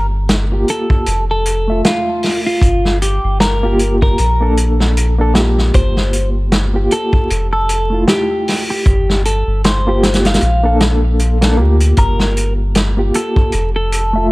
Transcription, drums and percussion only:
0.29 snare, closed hi-hat
0.68 closed hi-hat
0.90 kick
1.06 closed hi-hat
1.46 closed hi-hat
1.84 snare, closed hi-hat
2.23 snare, open hi-hat
2.62 kick, closed hi-hat
2.85 snare
3.02 closed hi-hat
3.40 snare, closed hi-hat
3.79 closed hi-hat
4.02 kick
4.18 closed hi-hat
4.57 closed hi-hat
4.80 snare
4.97 closed hi-hat
5.35 snare, closed hi-hat
5.58 snare
5.74 kick, closed hi-hat
5.97 snare
6.13 closed hi-hat
6.52 snare, closed hi-hat
6.91 closed hi-hat
7.13 kick
7.30 closed hi-hat
7.69 closed hi-hat
8.08 snare, closed hi-hat
8.48 snare, open hi-hat
8.86 kick, closed hi-hat
9.09 snare
9.25 closed hi-hat
9.64 snare, closed hi-hat
10.03 snare, closed hi-hat
10.14 snare, closed hi-hat
10.25 snare, closed hi-hat
10.34 snare, closed hi-hat
10.41 closed hi-hat
10.80 snare, closed hi-hat
11.19 closed hi-hat
11.42 snare, closed hi-hat
11.80 closed hi-hat
11.97 kick, closed hi-hat
12.19 snare
12.37 closed hi-hat
12.75 snare, closed hi-hat
13.14 closed hi-hat
13.36 kick
13.52 closed hi-hat
13.92 closed hi-hat

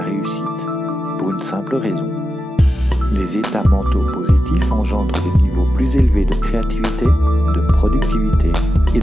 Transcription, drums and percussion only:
2.59 kick, crash
2.92 cross-stick
3.45 clap
3.65 kick
4.29 kick
4.62 cross-stick
5.15 clap
5.35 kick
5.99 kick
6.32 cross-stick
6.85 clap
7.05 kick
7.69 kick
8.02 cross-stick
8.33 kick
8.55 clap
8.76 kick
8.87 cross-stick

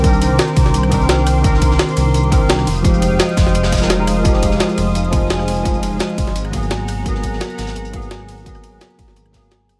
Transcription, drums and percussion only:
0.04 kick, closed hi-hat
0.13 closed hi-hat
0.22 closed hi-hat, ride, shaker
0.39 snare, closed hi-hat
0.48 shaker
0.56 kick, closed hi-hat, ride, shaker
0.66 snare
0.74 closed hi-hat
0.83 cross-stick, shaker
0.92 kick, closed hi-hat, ride, shaker
1.01 closed hi-hat
1.09 snare, closed hi-hat
1.26 cross-stick, closed hi-hat, open hi-hat, ride, shaker
1.44 kick, closed hi-hat
1.54 snare
1.62 kick, closed hi-hat, ride, shaker
1.71 snare
1.79 snare, closed hi-hat
1.89 closed hi-hat, shaker
1.97 closed hi-hat, ride, shaker
2.14 closed hi-hat
2.24 shaker
2.32 kick, closed hi-hat, ride, shaker
2.49 snare, closed hi-hat
2.58 cross-stick, snare
2.67 open hi-hat, ride, shaker
2.76 closed hi-hat
2.84 kick, closed hi-hat
2.94 closed hi-hat
3.02 closed hi-hat, ride, shaker
3.19 snare, closed hi-hat
3.29 shaker
3.37 kick, snare, closed hi-hat, ride, shaker
3.47 snare
3.54 closed hi-hat
3.63 cross-stick, snare, closed hi-hat, shaker
3.72 kick, snare, closed hi-hat, ride, shaker
3.77 snare, closed hi-hat
3.82 snare, closed hi-hat
3.89 snare, closed hi-hat
4.07 cross-stick, closed hi-hat, open hi-hat, ride, shaker
4.25 kick, closed hi-hat
4.34 snare
4.42 kick, closed hi-hat, ride, shaker
4.51 snare
4.60 snare, closed hi-hat
4.69 closed hi-hat, shaker
4.78 closed hi-hat, ride, shaker
4.95 closed hi-hat
5.04 shaker
5.13 kick, closed hi-hat, ride, shaker
5.30 snare, closed hi-hat
5.39 cross-stick, snare
5.48 open hi-hat, ride, shaker
5.57 closed hi-hat
5.65 kick, closed hi-hat
5.74 closed hi-hat
5.83 closed hi-hat, ride, shaker
5.99 snare, closed hi-hat
6.10 shaker
6.18 kick, closed hi-hat, ride, shaker
6.27 snare
6.36 closed hi-hat
6.45 cross-stick, shaker
6.53 kick, closed hi-hat, ride, shaker
6.63 closed hi-hat
6.70 snare, closed hi-hat
6.88 cross-stick, closed hi-hat, open hi-hat, ride, shaker
7.06 kick, closed hi-hat
7.15 snare
7.23 kick, closed hi-hat, ride, shaker
7.33 snare
7.40 snare, closed hi-hat
7.50 closed hi-hat, shaker
7.58 snare, closed hi-hat, ride, shaker
7.67 snare, closed hi-hat
7.75 closed hi-hat
7.85 closed hi-hat, shaker
7.93 kick, closed hi-hat, ride, shaker
8.02 closed hi-hat
8.11 snare, closed hi-hat
8.20 cross-stick
8.29 closed hi-hat, open hi-hat, ride, shaker
8.38 closed hi-hat
8.46 kick, closed hi-hat
8.55 cross-stick, closed hi-hat
8.63 closed hi-hat, ride, shaker
8.81 snare, closed hi-hat
8.90 shaker
8.99 kick, closed hi-hat, ride, shaker
9.08 snare
9.16 closed hi-hat
9.26 cross-stick, shaker
9.33 kick, snare, closed hi-hat, ride, shaker
9.43 closed hi-hat
9.51 snare, closed hi-hat
9.69 cross-stick, closed hi-hat, open hi-hat, ride, shaker

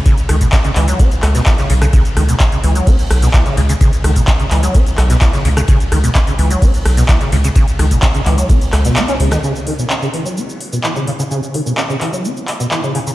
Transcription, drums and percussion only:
0.06 kick, closed hi-hat, ride, shaker
0.18 closed hi-hat, shaker
0.29 cross-stick, open hi-hat, ride
0.41 kick, closed hi-hat, ride, shaker
0.52 kick, snare, clap, closed hi-hat, ride, shaker
0.64 closed hi-hat, shaker
0.76 clap, open hi-hat, ride
0.88 closed hi-hat, shaker
0.99 kick, closed hi-hat, ride, shaker
1.11 closed hi-hat, ride, shaker
1.23 cross-stick, clap, open hi-hat, ride
1.35 snare, closed hi-hat, shaker
1.46 kick, snare, clap, closed hi-hat, ride, shaker
1.58 snare, closed hi-hat, shaker
1.70 open hi-hat, ride
1.82 cross-stick, closed hi-hat, shaker
1.93 kick, closed hi-hat, ride, shaker
2.05 closed hi-hat, shaker
2.17 cross-stick, open hi-hat, ride
2.29 closed hi-hat, shaker
2.40 kick, snare, clap, closed hi-hat, ride, shaker
2.52 closed hi-hat, shaker
2.64 open hi-hat, ride
2.75 closed hi-hat, shaker
2.87 kick, closed hi-hat, open hi-hat, shaker
2.99 closed hi-hat, shaker
3.10 cross-stick, snare, open hi-hat, ride
3.22 snare, closed hi-hat, shaker
3.34 kick, snare, clap, closed hi-hat, ride, shaker
3.46 snare, closed hi-hat, shaker
3.57 snare, open hi-hat, ride
3.69 closed hi-hat, ride, shaker
3.81 kick, closed hi-hat, ride, shaker
3.93 closed hi-hat, shaker
4.04 cross-stick, open hi-hat, ride
4.15 kick, closed hi-hat, ride, shaker
4.27 kick, snare, clap, closed hi-hat, ride, shaker
4.40 closed hi-hat, shaker
4.51 clap, open hi-hat, ride
4.63 closed hi-hat, shaker
4.75 kick, closed hi-hat, ride, shaker
4.86 closed hi-hat, ride, shaker
4.98 cross-stick, clap, open hi-hat, ride
5.10 snare, closed hi-hat, shaker
5.21 kick, snare, clap, closed hi-hat, ride, shaker
5.33 snare, closed hi-hat, shaker
5.45 open hi-hat, ride
5.57 cross-stick, closed hi-hat, shaker
5.68 kick, closed hi-hat, ride, shaker
5.80 closed hi-hat, shaker
5.92 cross-stick, open hi-hat, ride
6.04 closed hi-hat, shaker
6.15 kick, snare, clap, closed hi-hat, shaker
6.27 closed hi-hat, shaker
6.39 open hi-hat, ride
6.51 closed hi-hat, shaker
6.62 kick, closed hi-hat, open hi-hat, shaker
6.74 closed hi-hat, shaker
6.85 cross-stick, snare, open hi-hat, ride
6.97 snare, closed hi-hat, shaker
7.09 kick, snare, clap, closed hi-hat, ride, shaker
7.21 snare, closed hi-hat, shaker
7.32 snare, open hi-hat, ride
7.44 closed hi-hat, ride, shaker
7.55 kick, closed hi-hat, ride, shaker
7.68 closed hi-hat, shaker
7.79 cross-stick, open hi-hat, ride
7.91 kick, closed hi-hat, ride, shaker
8.02 kick, snare, clap, closed hi-hat, ride, shaker
8.15 closed hi-hat, shaker
8.26 clap, open hi-hat, ride
8.38 closed hi-hat, shaker
8.49 kick, closed hi-hat, open hi-hat, shaker
8.61 closed hi-hat, shaker
8.73 cross-stick, snare, clap, open hi-hat, ride
8.85 snare, closed hi-hat, shaker
8.96 snare, clap, closed hi-hat, ride, shaker
9.08 closed hi-hat, shaker
9.20 open hi-hat, ride
9.31 cross-stick, snare, closed hi-hat, ride, shaker
9.44 shaker
9.56 shaker
9.67 open hi-hat
9.79 shaker
9.90 clap, shaker
10.02 shaker
10.14 open hi-hat
10.26 shaker
10.37 shaker
10.49 shaker
10.61 open hi-hat
10.73 shaker
10.84 clap, shaker
10.96 shaker
11.07 open hi-hat
11.20 shaker
11.31 shaker
11.43 shaker
11.54 open hi-hat
11.67 shaker
11.77 clap, shaker
11.90 shaker
12.01 clap, open hi-hat
12.13 shaker
12.25 shaker
12.37 shaker
12.48 clap, open hi-hat
12.60 shaker
12.71 clap, shaker
12.84 shaker
12.95 open hi-hat
13.07 shaker

